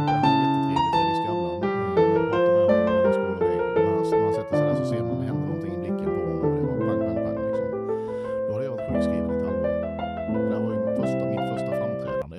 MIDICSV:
0, 0, Header, 1, 2, 480
1, 0, Start_track
1, 0, Key_signature, -1, "minor"
1, 0, Tempo, 700117
1, 165, Time_signature, 3, 2, 24, 8
1, 2567, Tempo, 769231
1, 4007, Tempo, 729040
1, 4498, Key_signature, 0, "minor"
1, 5447, Tempo, 697674
1, 8185, End_track
2, 0, Start_track
2, 0, Title_t, "Grand piano"
2, 0, Program_c, 0, 0
2, 0, Note_on_c, 0, 50, 73
2, 51, Note_on_c, 0, 79, 94
2, 99, Note_off_c, 0, 50, 0
2, 157, Note_on_c, 0, 64, 44
2, 158, Note_on_c, 0, 49, 75
2, 161, Note_on_c, 0, 81, 113
2, 167, Note_off_c, 0, 79, 0
2, 501, Note_off_c, 0, 49, 0
2, 517, Note_off_c, 0, 81, 0
2, 522, Note_on_c, 0, 82, 106
2, 635, Note_on_c, 0, 52, 68
2, 637, Note_on_c, 0, 81, 106
2, 639, Note_off_c, 0, 82, 0
2, 808, Note_off_c, 0, 52, 0
2, 871, Note_on_c, 0, 53, 66
2, 1043, Note_off_c, 0, 81, 0
2, 1044, Note_off_c, 0, 53, 0
2, 1084, Note_off_c, 0, 64, 0
2, 1106, Note_on_c, 0, 55, 65
2, 1116, Note_on_c, 0, 67, 97
2, 1281, Note_off_c, 0, 55, 0
2, 1318, Note_off_c, 0, 67, 0
2, 1343, Note_on_c, 0, 52, 74
2, 1349, Note_on_c, 0, 69, 99
2, 1471, Note_off_c, 0, 69, 0
2, 1478, Note_on_c, 0, 70, 88
2, 1520, Note_off_c, 0, 52, 0
2, 1587, Note_on_c, 0, 53, 76
2, 1589, Note_on_c, 0, 65, 47
2, 1595, Note_on_c, 0, 72, 104
2, 1596, Note_off_c, 0, 70, 0
2, 1763, Note_off_c, 0, 53, 0
2, 1800, Note_off_c, 0, 72, 0
2, 1838, Note_on_c, 0, 57, 62
2, 1844, Note_on_c, 0, 74, 97
2, 1961, Note_off_c, 0, 74, 0
2, 1969, Note_on_c, 0, 72, 96
2, 2011, Note_off_c, 0, 57, 0
2, 2047, Note_off_c, 0, 65, 0
2, 2083, Note_off_c, 0, 72, 0
2, 2084, Note_on_c, 0, 55, 62
2, 2088, Note_on_c, 0, 70, 88
2, 2255, Note_off_c, 0, 55, 0
2, 2289, Note_off_c, 0, 70, 0
2, 2334, Note_on_c, 0, 53, 56
2, 2337, Note_on_c, 0, 69, 80
2, 2450, Note_off_c, 0, 69, 0
2, 2460, Note_on_c, 0, 70, 84
2, 2507, Note_off_c, 0, 53, 0
2, 2575, Note_off_c, 0, 70, 0
2, 2575, Note_on_c, 0, 52, 59
2, 2577, Note_on_c, 0, 69, 86
2, 2771, Note_off_c, 0, 69, 0
2, 2802, Note_on_c, 0, 69, 87
2, 2915, Note_off_c, 0, 52, 0
2, 2921, Note_off_c, 0, 69, 0
2, 2936, Note_on_c, 0, 73, 69
2, 3050, Note_off_c, 0, 73, 0
2, 3051, Note_on_c, 0, 50, 60
2, 3054, Note_on_c, 0, 65, 37
2, 3057, Note_on_c, 0, 74, 84
2, 3164, Note_off_c, 0, 50, 0
2, 3170, Note_on_c, 0, 48, 49
2, 3284, Note_off_c, 0, 48, 0
2, 3292, Note_on_c, 0, 46, 52
2, 3405, Note_off_c, 0, 46, 0
2, 3414, Note_on_c, 0, 48, 54
2, 3526, Note_off_c, 0, 48, 0
2, 3539, Note_on_c, 0, 50, 50
2, 3648, Note_off_c, 0, 50, 0
2, 3655, Note_on_c, 0, 52, 47
2, 3765, Note_off_c, 0, 52, 0
2, 3772, Note_on_c, 0, 53, 48
2, 3883, Note_off_c, 0, 53, 0
2, 3899, Note_on_c, 0, 55, 50
2, 4006, Note_off_c, 0, 55, 0
2, 4012, Note_on_c, 0, 53, 49
2, 4014, Note_on_c, 0, 67, 67
2, 4128, Note_off_c, 0, 53, 0
2, 4137, Note_on_c, 0, 52, 51
2, 4251, Note_on_c, 0, 50, 51
2, 4253, Note_off_c, 0, 52, 0
2, 4257, Note_on_c, 0, 69, 59
2, 4260, Note_off_c, 0, 67, 0
2, 4264, Note_off_c, 0, 74, 0
2, 4370, Note_off_c, 0, 50, 0
2, 4379, Note_off_c, 0, 69, 0
2, 4379, Note_on_c, 0, 48, 41
2, 4392, Note_on_c, 0, 71, 57
2, 4460, Note_on_c, 0, 45, 38
2, 4472, Note_on_c, 0, 57, 34
2, 4478, Note_off_c, 0, 65, 0
2, 4480, Note_on_c, 0, 60, 33
2, 4491, Note_on_c, 0, 64, 33
2, 4493, Note_off_c, 0, 48, 0
2, 4504, Note_on_c, 0, 72, 74
2, 4505, Note_off_c, 0, 71, 0
2, 4619, Note_off_c, 0, 72, 0
2, 4637, Note_on_c, 0, 76, 60
2, 4739, Note_on_c, 0, 74, 64
2, 4745, Note_off_c, 0, 76, 0
2, 4855, Note_off_c, 0, 74, 0
2, 4871, Note_on_c, 0, 72, 65
2, 4981, Note_off_c, 0, 72, 0
2, 4981, Note_on_c, 0, 71, 65
2, 5095, Note_off_c, 0, 71, 0
2, 5109, Note_on_c, 0, 67, 51
2, 5215, Note_on_c, 0, 69, 58
2, 5219, Note_off_c, 0, 67, 0
2, 5330, Note_off_c, 0, 69, 0
2, 5342, Note_on_c, 0, 71, 61
2, 5449, Note_on_c, 0, 72, 66
2, 5452, Note_off_c, 0, 71, 0
2, 5806, Note_off_c, 0, 72, 0
2, 5821, Note_on_c, 0, 76, 62
2, 5874, Note_off_c, 0, 45, 0
2, 5880, Note_off_c, 0, 57, 0
2, 5884, Note_off_c, 0, 60, 0
2, 5888, Note_on_c, 0, 40, 40
2, 5890, Note_off_c, 0, 64, 0
2, 5896, Note_on_c, 0, 56, 34
2, 5903, Note_on_c, 0, 59, 33
2, 5914, Note_on_c, 0, 64, 35
2, 5930, Note_off_c, 0, 76, 0
2, 5933, Note_on_c, 0, 74, 74
2, 6130, Note_off_c, 0, 74, 0
2, 6168, Note_on_c, 0, 71, 61
2, 6284, Note_off_c, 0, 71, 0
2, 6298, Note_on_c, 0, 72, 65
2, 6410, Note_off_c, 0, 72, 0
2, 6411, Note_on_c, 0, 74, 73
2, 6527, Note_off_c, 0, 74, 0
2, 6540, Note_on_c, 0, 76, 61
2, 6650, Note_on_c, 0, 77, 70
2, 6652, Note_off_c, 0, 76, 0
2, 6767, Note_off_c, 0, 77, 0
2, 6775, Note_on_c, 0, 76, 69
2, 6839, Note_off_c, 0, 40, 0
2, 6843, Note_off_c, 0, 56, 0
2, 6847, Note_off_c, 0, 59, 0
2, 6849, Note_on_c, 0, 45, 41
2, 6852, Note_off_c, 0, 64, 0
2, 6856, Note_on_c, 0, 57, 34
2, 6866, Note_on_c, 0, 60, 30
2, 6879, Note_on_c, 0, 64, 32
2, 6889, Note_off_c, 0, 76, 0
2, 6894, Note_on_c, 0, 71, 73
2, 7093, Note_off_c, 0, 71, 0
2, 7136, Note_on_c, 0, 72, 61
2, 7248, Note_off_c, 0, 72, 0
2, 7257, Note_on_c, 0, 74, 61
2, 7323, Note_on_c, 0, 48, 45
2, 7329, Note_off_c, 0, 45, 0
2, 7331, Note_on_c, 0, 55, 37
2, 7332, Note_off_c, 0, 57, 0
2, 7333, Note_off_c, 0, 60, 0
2, 7341, Note_off_c, 0, 64, 0
2, 7344, Note_on_c, 0, 60, 36
2, 7351, Note_on_c, 0, 64, 36
2, 7367, Note_on_c, 0, 76, 76
2, 7369, Note_off_c, 0, 74, 0
2, 7568, Note_off_c, 0, 76, 0
2, 7603, Note_on_c, 0, 77, 75
2, 7722, Note_off_c, 0, 77, 0
2, 7735, Note_on_c, 0, 76, 72
2, 7840, Note_on_c, 0, 74, 72
2, 7849, Note_off_c, 0, 76, 0
2, 8083, Note_off_c, 0, 74, 0
2, 8086, Note_on_c, 0, 72, 71
2, 8185, Note_off_c, 0, 48, 0
2, 8185, Note_off_c, 0, 55, 0
2, 8185, Note_off_c, 0, 60, 0
2, 8185, Note_off_c, 0, 64, 0
2, 8185, Note_off_c, 0, 72, 0
2, 8185, End_track
0, 0, End_of_file